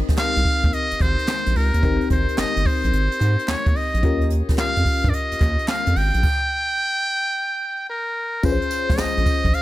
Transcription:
Already playing: C4 D#4 G4 A#4
0.09 kick, snare, closed hi-hat
0.18 F5, snare, clap
0.36 C2, closed hi-hat
0.45 kick, open hi-hat
0.64 D#2, kick, closed hi-hat
0.73 D#5, closed hi-hat
0.91 G#1, closed hi-hat
1.00 G#1 C5, kick, clap, closed hi-hat
1.19 closed hi-hat
1.28 snare, clap
1.46 A#1, closed hi-hat
1.55 C#2 A#4, open hi-hat
1.74 D#2, closed hi-hat
1.82 G#1 C4 D#4 G4 A#4, kick, closed hi-hat
2.01 closed hi-hat
2.10 G#1 C5, kick, closed hi-hat
2.29 closed hi-hat
2.38 G1 D#5, snare, clap
2.56 G1, closed hi-hat
2.65 C5, kick, open hi-hat
2.84 A#1, closed hi-hat
2.93 G#1, closed hi-hat
3.12 closed hi-hat
3.20 G#2, clap, closed hi-hat
3.39 closed hi-hat
3.48 D#2 C#5, snare, clap
3.66 D#2, kick, closed hi-hat
3.76 D#5, open hi-hat
3.94 A#1, closed hi-hat
4.03 D#2 C#4 F4 G4 A#4, kick, closed hi-hat
4.21 closed hi-hat
4.30 closed hi-hat
4.49 kick, snare, closed hi-hat
4.58 F5, snare, clap
4.76 F2, closed hi-hat
4.85 kick, open hi-hat
5.04 G2, kick, closed hi-hat
5.09 D5, closed hi-hat
5.14 D#5
5.32 D#2, closed hi-hat
5.40 D#2, kick, clap, closed hi-hat
5.59 closed hi-hat
5.68 F5, snare, clap
5.86 F2, closed hi-hat
5.96 G#1 G5, open hi-hat
6.14 A#1, closed hi-hat
6.23 kick, crash
7.89 A#4
8.43 A#1 C#4 F4 G#4 B4 C5, kick, closed hi-hat, tambourine
8.52 C5
8.62 closed hi-hat
8.71 closed hi-hat, tambourine
8.89 C#2, kick, snare, closed hi-hat
8.98 A#1 D#5, snare, clap, tambourine
9.17 A#1, closed hi-hat
9.26 kick, open hi-hat, tambourine
9.44 A#1, kick, closed hi-hat
9.54 F5, closed hi-hat

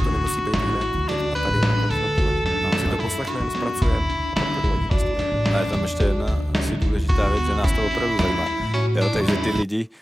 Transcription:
0.00 D2 D4 F#4
0.26 D4, closed hi-hat
0.53 A1 E4 F#4, snare, closed hi-hat
0.81 E4, closed hi-hat
0.95 D2
1.09 D4 F#4, snare, closed hi-hat
1.36 D4 B4, closed hi-hat
1.49 A1
1.63 D4, snare, closed hi-hat
1.90 D2 A4, closed hi-hat
2.18 F#4, kick, closed hi-hat
2.45 F#2 D4 A4, snare, closed hi-hat
2.72 snare, closed hi-hat
2.85 F#2
3.00 E4, closed hi-hat
3.27 D4 F#4, closed hi-hat
3.40 F#2
3.55 B3, snare, closed hi-hat
3.82 D2 D4 E4, kick, closed hi-hat
4.09 D4, closed hi-hat
4.36 D3 E4, snare, closed hi-hat
4.64 E4, kick, closed hi-hat
4.77 E2
4.91 D4 F#4, kick, closed hi-hat
5.19 D4, snare, closed hi-hat
5.32 A1
5.46 D4, snare, closed hi-hat
5.73 E2, closed hi-hat
6.00 F#4, kick, closed hi-hat
6.28 D2 D4, closed hi-hat
6.55 snare, closed hi-hat
6.68 D2
6.82 E4, kick, closed hi-hat
7.09 D4 F#4, kick, closed hi-hat
7.23 D2
7.37 B3, closed hi-hat
7.64 F#2 C#4 E4, kick, closed hi-hat
7.91 C#4, closed hi-hat
8.19 E2 E4, snare, closed hi-hat
8.46 E4, closed hi-hat
8.60 A2
8.74 C#4 F#4, closed hi-hat
9.01 D4 E4, closed hi-hat
9.14 E2
9.21 F#4
9.28 E4, snare, closed hi-hat
9.55 F#2, closed hi-hat

